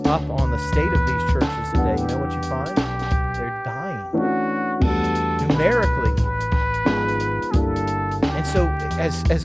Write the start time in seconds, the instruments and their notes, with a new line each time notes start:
Already playing: grand piano D3 A3 B3 C#4 F#4
0.04 fretless electric bass D2, snare, closed hi-hat
0.38 muted trumpet B4, kick, closed hi-hat
0.62 closed hi-hat
0.72 fretless electric bass E2, kick, closed hi-hat
0.95 kick, closed hi-hat
1.07 closed hi-hat
1.29 kick, closed hi-hat
1.41 fretless electric bass D2, muted trumpet A4, snare, closed hi-hat
1.72 fretless electric bass E2, grand piano E3 G3 B3, kick, closed hi-hat
1.76 grand piano D4 F#5
1.97 muted trumpet G4, closed hi-hat
2.09 closed hi-hat
2.31 closed hi-hat
2.43 closed hi-hat
2.66 muted fretless electric bass stroke, closed hi-hat
2.76 fretless electric bass B1, snare, closed hi-hat
2.99 snare, closed hi-hat
3.11 kick, closed hi-hat
3.34 closed hi-hat
4.13 grand piano E3 A3 C#4 D4 F4, muted trumpet F#4
4.22 grand piano F#4
4.80 fretless electric bass E2, grand piano F#3 A3 B3, muted trumpet A4, kick, crash
4.84 grand piano G3 D4 F#4
5.04 closed hi-hat
5.15 closed hi-hat
5.39 closed hi-hat
5.50 fretless electric bass B1, muted trumpet B4, snare
5.72 closed hi-hat
5.83 kick, closed hi-hat
6.06 kick, closed hi-hat
6.17 fretless electric bass A1, muted trumpet B4, kick, closed hi-hat
6.41 closed hi-hat
6.52 kick, snare, closed hi-hat
6.74 closed hi-hat
6.85 fretless electric bass G#1, grand piano F3 G#3 B3 D#4 G#4, snare
7.09 closed hi-hat
7.20 closed hi-hat
7.42 muted fretless electric bass stroke, closed hi-hat
7.51 fretless electric bass G1, grand piano G3 A#3 D4, muted trumpet G#4, kick, closed hi-hat
7.56 grand piano E4 A4, muted trumpet A4
7.76 closed hi-hat
7.87 closed hi-hat
8.11 closed hi-hat
8.23 fretless electric bass D2, muted trumpet G4, snare
8.45 snare, closed hi-hat
8.56 kick, closed hi-hat
8.79 closed hi-hat
8.90 fretless electric bass E2, closed hi-hat
9.14 closed hi-hat
9.25 kick, closed hi-hat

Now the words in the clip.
up on the state of these churches today, you know what you find? They're dying, numerically, even. And so, as, as